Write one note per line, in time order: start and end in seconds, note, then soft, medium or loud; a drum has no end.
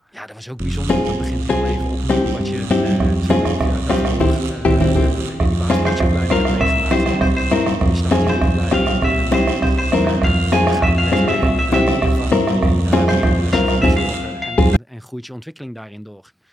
0.59 0.96 F1 medium
0.59 long guiro medium
0.75 high conga soft
0.89 1.11 C4 medium
0.89 1.11 F4 medium
0.89 1.11 G#4 medium
0.89 high conga medium
0.89 short guiro medium
1.05 1.11 F1 medium
1.05 short guiro medium
1.20 1.44 C2 medium
1.20 high conga soft
1.20 long guiro medium
1.49 1.74 C2 medium
1.49 1.71 C4 medium
1.49 1.71 F4 medium
1.49 1.71 G#4 medium
1.49 high conga medium
1.49 short guiro medium
1.65 short guiro medium
1.80 2.16 C2 medium
1.80 long guiro medium
1.95 high conga soft
2.10 2.31 C4 medium
2.10 2.31 E4 soft
2.10 2.31 G4 medium
2.10 high conga medium
2.10 short guiro medium
2.25 2.31 C2 medium
2.25 short guiro medium
2.40 2.64 G2 medium
2.40 high conga soft
2.40 long guiro medium
2.70 3.00 G2 medium
2.70 2.92 C4 medium
2.70 2.91 E4 medium
2.70 2.92 G4 medium
2.70 high conga medium
2.70 short guiro medium
2.84 high conga medium
2.84 short guiro medium
3.00 3.36 F2 medium
3.00 bombo low medium
3.00 bombo rim medium
3.00 long guiro medium
3.30 3.51 C4 medium
3.30 3.51 F4 medium
3.30 3.52 G#4 medium
3.30 bombo rim medium
3.30 high conga medium
3.30 short guiro medium
3.45 3.52 F2 medium
3.45 bombo rim medium
3.45 high conga medium
3.45 short guiro medium
3.60 3.85 C2 medium
3.60 bombo low medium
3.60 bombo rim medium
3.60 high conga soft
3.60 long guiro medium
3.90 4.14 C2 medium
3.90 4.11 C4 medium
3.90 4.11 F4 medium
3.90 4.11 G4 medium
3.90 bombo rim medium
3.90 high conga medium
3.90 short guiro medium
4.05 bombo rim medium
4.05 short guiro medium
4.20 4.32 C2 medium
4.20 4.30 C4 medium
4.20 4.30 E4 medium
4.20 4.30 G4 medium
4.20 bombo low medium
4.20 low conga medium
4.20 long guiro medium
4.65 4.77 C2 medium
4.65 4.75 C4 medium
4.65 4.75 E4 medium
4.65 4.75 G4 medium
4.65 bombo low medium
4.65 low conga medium
4.65 long guiro medium
4.80 4.92 C2 medium
4.80 4.90 C4 medium
4.80 4.90 E4 medium
4.80 4.90 G4 medium
4.80 bombo low medium
4.80 low conga medium
4.80 long guiro medium
4.95 5.07 C2 medium
4.95 5.06 C4 medium
4.95 5.05 E4 medium
4.95 5.05 G4 medium
4.95 bombo low medium
4.95 low conga medium
4.95 long guiro medium
5.40 5.89 F2 medium
5.40 bombo low medium
5.40 bombo rim medium
5.40 long guiro medium
5.55 high conga soft
5.70 5.92 C4 medium
5.70 5.92 F4 medium
5.70 5.92 G#4 medium
5.70 bombo rim medium
5.70 high conga medium
5.70 short guiro medium
5.85 6.33 C5 medium
5.85 bombo rim medium
5.85 short guiro medium
6.00 6.25 F2 medium
6.00 bombo low medium
6.00 bombo rim medium
6.00 high conga soft
6.00 long guiro medium
6.30 6.55 C2 medium
6.30 6.52 C4 medium
6.30 6.52 F4 medium
6.30 6.53 A#4 medium
6.30 6.60 F5 medium
6.30 bombo rim medium
6.30 high conga medium
6.30 short guiro medium
6.45 bombo rim medium
6.45 short guiro medium
6.61 7.09 C2 medium
6.61 6.89 E5 loud
6.61 bombo low medium
6.61 bombo rim medium
6.61 long guiro medium
6.76 high conga soft
6.91 7.13 C4 medium
6.91 7.13 E4 medium
6.91 7.13 G4 medium
6.91 7.19 C5 medium
6.91 bombo rim medium
6.91 high conga medium
6.91 short guiro medium
7.06 bombo rim medium
7.06 high conga medium
7.06 short guiro medium
7.21 7.45 C2 medium
7.21 7.26 C5 medium
7.21 bombo low medium
7.21 bombo rim medium
7.21 high conga soft
7.21 long guiro medium
7.37 7.65 C5 medium
7.51 7.76 G2 medium
7.51 7.73 C4 medium
7.51 7.73 E4 medium
7.51 7.73 A#4 medium
7.51 bombo rim medium
7.51 high conga medium
7.51 short guiro medium
7.66 bombo rim medium
7.66 high conga medium
7.66 short guiro medium
7.81 8.30 F2 medium
7.81 bombo low medium
7.81 bombo rim medium
7.81 long guiro medium
8.11 8.33 C4 medium
8.11 8.33 F4 medium
8.11 8.33 G#4 medium
8.11 bombo rim medium
8.11 high conga medium
8.11 short guiro medium
8.26 8.70 C5 medium
8.26 bombo rim medium
8.26 high conga medium
8.26 short guiro medium
8.41 8.66 F2 medium
8.41 bombo low medium
8.41 bombo rim medium
8.41 high conga soft
8.41 long guiro medium
8.71 8.96 C2 medium
8.71 8.93 C4 medium
8.71 8.93 F4 medium
8.71 8.93 G4 medium
8.71 9.04 F5 medium
8.71 bombo rim medium
8.71 high conga medium
8.71 short guiro medium
8.86 bombo rim medium
8.86 high conga medium
8.86 short guiro medium
9.02 9.50 C2 medium
9.02 9.33 E5 medium
9.02 bombo low medium
9.02 bombo rim medium
9.02 long guiro medium
9.17 high conga soft
9.32 9.53 C4 medium
9.32 9.53 E4 medium
9.32 9.53 G4 medium
9.32 9.61 C5 medium
9.32 bombo rim medium
9.32 high conga loud
9.32 short guiro medium
9.47 bombo rim medium
9.47 high conga medium
9.47 short guiro medium
9.62 9.87 C2 loud
9.62 9.68 C5 medium
9.62 bombo low medium
9.62 bombo rim medium
9.62 high conga soft
9.62 long guiro medium
9.78 10.06 C5 medium
9.92 10.17 E2 medium
9.92 10.14 C4 medium
9.92 10.14 E4 medium
9.92 10.14 A#4 medium
9.92 bombo rim medium
9.92 high conga medium
9.92 short guiro medium
10.07 bombo rim medium
10.07 short guiro medium
10.22 10.71 F2 medium
10.22 10.52 F5 medium
10.22 bombo low medium
10.22 bombo rim medium
10.22 long guiro medium
10.38 high conga soft
10.52 10.74 C4 medium
10.52 10.74 F4 medium
10.52 10.74 G#4 medium
10.52 10.81 G#5 medium
10.52 bombo rim medium
10.52 high conga medium
10.52 short guiro medium
10.67 bombo rim medium
10.67 short guiro medium
10.82 11.07 F2 medium
10.82 10.88 E5 medium
10.82 bombo low medium
10.82 bombo rim medium
10.82 high conga soft
10.82 long guiro medium
10.98 11.12 F5 medium
11.12 11.37 G2 medium
11.12 11.33 C4 medium
11.12 11.34 F4 medium
11.12 11.34 G#4 medium
11.12 11.27 F5 medium
11.12 bombo rim medium
11.12 high conga medium
11.12 short guiro medium
11.28 11.58 E5 medium
11.28 bombo rim medium
11.28 high conga medium
11.28 short guiro medium
11.42 11.91 C2 medium
11.42 bombo low medium
11.42 bombo rim medium
11.42 long guiro medium
11.58 11.64 E5 medium
11.58 high conga soft
11.72 11.94 C4 medium
11.72 11.94 E4 medium
11.72 11.94 G4 medium
11.72 12.30 E5 medium
11.72 bombo rim medium
11.72 high conga medium
11.72 short guiro medium
11.87 bombo rim medium
11.87 high conga medium
11.87 short guiro medium
12.02 12.27 C2 medium
12.02 bombo low medium
12.02 bombo rim medium
12.02 high conga soft
12.02 long guiro medium
12.32 12.57 G2 medium
12.32 12.54 C4 medium
12.32 12.54 E4 medium
12.32 12.54 A#4 medium
12.32 bombo rim medium
12.32 high conga medium
12.32 short guiro medium
12.47 bombo rim medium
12.47 short guiro medium
12.63 13.11 F2 medium
12.63 bombo low medium
12.63 bombo rim medium
12.63 long guiro medium
12.93 13.14 C4 medium
12.93 13.14 F4 medium
12.93 13.14 G#4 medium
12.93 bombo rim medium
12.93 high conga medium
12.93 short guiro medium
13.07 13.37 C5 medium
13.07 bombo rim medium
13.07 high conga medium
13.07 short guiro medium
13.23 13.47 F2 medium
13.23 bombo low medium
13.23 bombo rim medium
13.23 long guiro medium
13.52 13.77 C2 medium
13.52 13.74 C4 medium
13.52 13.75 F4 medium
13.52 13.75 A#4 medium
13.52 13.81 F5 medium
13.52 bombo rim medium
13.52 high conga medium
13.52 short guiro medium
13.68 bombo rim medium
13.68 short guiro medium
13.82 13.94 F2 medium
13.82 13.93 C4 medium
13.82 13.93 F4 medium
13.82 13.93 G#4 medium
13.82 13.87 E5 medium
13.82 bombo low medium
13.82 high conga medium
13.82 long guiro medium
13.97 14.39 F5 loud
14.42 14.71 F5 medium
14.58 14.70 F2 medium
14.58 14.68 C4 medium
14.58 14.68 F4 medium
14.58 14.68 G#4 medium
14.58 bombo low loud
14.58 high conga medium
14.58 long guiro medium
14.73 14.76 C5 medium
14.73 bombo low medium
14.73 high conga medium